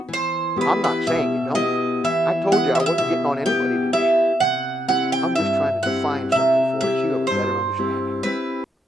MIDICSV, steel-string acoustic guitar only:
0, 0, Header, 1, 2, 480
1, 0, Start_track
1, 0, Key_signature, 1, "minor"
1, 0, Tempo, 956938
1, 49, Time_signature, 9, 3, 24, 8
1, 4335, End_track
2, 0, Start_track
2, 0, Title_t, "Steel-string acoustic guitar"
2, 0, Program_c, 0, 25
2, 42, Note_on_c, 0, 52, 66
2, 283, Note_on_c, 0, 59, 50
2, 287, Note_on_c, 0, 64, 43
2, 288, Note_on_c, 0, 67, 52
2, 513, Note_off_c, 0, 52, 0
2, 535, Note_on_c, 0, 47, 64
2, 671, Note_off_c, 0, 59, 0
2, 673, Note_off_c, 0, 64, 0
2, 673, Note_off_c, 0, 67, 0
2, 774, Note_on_c, 0, 59, 49
2, 777, Note_on_c, 0, 67, 55
2, 779, Note_on_c, 0, 64, 43
2, 1000, Note_off_c, 0, 47, 0
2, 1023, Note_on_c, 0, 52, 67
2, 1158, Note_off_c, 0, 59, 0
2, 1159, Note_off_c, 0, 67, 0
2, 1161, Note_off_c, 0, 64, 0
2, 1261, Note_on_c, 0, 59, 49
2, 1263, Note_on_c, 0, 64, 43
2, 1266, Note_on_c, 0, 67, 57
2, 1484, Note_off_c, 0, 52, 0
2, 1499, Note_on_c, 0, 47, 61
2, 1642, Note_off_c, 0, 59, 0
2, 1643, Note_off_c, 0, 64, 0
2, 1645, Note_off_c, 0, 67, 0
2, 1735, Note_on_c, 0, 59, 46
2, 1737, Note_on_c, 0, 67, 49
2, 1740, Note_on_c, 0, 64, 43
2, 1962, Note_off_c, 0, 47, 0
2, 1965, Note_off_c, 0, 59, 0
2, 1965, Note_off_c, 0, 64, 0
2, 1967, Note_off_c, 0, 67, 0
2, 1969, Note_on_c, 0, 59, 49
2, 1972, Note_on_c, 0, 64, 45
2, 1976, Note_on_c, 0, 67, 56
2, 2164, Note_off_c, 0, 59, 0
2, 2164, Note_off_c, 0, 64, 0
2, 2165, Note_off_c, 0, 67, 0
2, 2213, Note_on_c, 0, 48, 69
2, 2449, Note_on_c, 0, 60, 47
2, 2453, Note_on_c, 0, 67, 52
2, 2455, Note_on_c, 0, 64, 42
2, 2678, Note_off_c, 0, 48, 0
2, 2701, Note_on_c, 0, 43, 63
2, 2834, Note_off_c, 0, 60, 0
2, 2837, Note_off_c, 0, 67, 0
2, 2838, Note_off_c, 0, 64, 0
2, 2937, Note_on_c, 0, 60, 50
2, 2941, Note_on_c, 0, 67, 54
2, 2942, Note_on_c, 0, 64, 47
2, 3162, Note_off_c, 0, 43, 0
2, 3186, Note_on_c, 0, 48, 68
2, 3319, Note_off_c, 0, 60, 0
2, 3321, Note_off_c, 0, 67, 0
2, 3322, Note_off_c, 0, 64, 0
2, 3421, Note_on_c, 0, 60, 50
2, 3424, Note_on_c, 0, 64, 44
2, 3426, Note_on_c, 0, 67, 59
2, 3644, Note_off_c, 0, 48, 0
2, 3664, Note_on_c, 0, 43, 69
2, 3800, Note_off_c, 0, 60, 0
2, 3802, Note_off_c, 0, 64, 0
2, 3804, Note_off_c, 0, 67, 0
2, 3906, Note_on_c, 0, 64, 45
2, 3908, Note_on_c, 0, 60, 47
2, 3910, Note_on_c, 0, 67, 54
2, 4122, Note_off_c, 0, 43, 0
2, 4130, Note_off_c, 0, 60, 0
2, 4130, Note_off_c, 0, 64, 0
2, 4135, Note_off_c, 0, 67, 0
2, 4136, Note_on_c, 0, 60, 52
2, 4138, Note_on_c, 0, 64, 48
2, 4141, Note_on_c, 0, 67, 58
2, 4325, Note_off_c, 0, 60, 0
2, 4325, Note_off_c, 0, 64, 0
2, 4328, Note_off_c, 0, 67, 0
2, 4335, End_track
0, 0, End_of_file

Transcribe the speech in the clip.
I'm not saying you don't. I told you I wasn't getting on anybody today. I'm just trying to define something for it so you have a better understanding.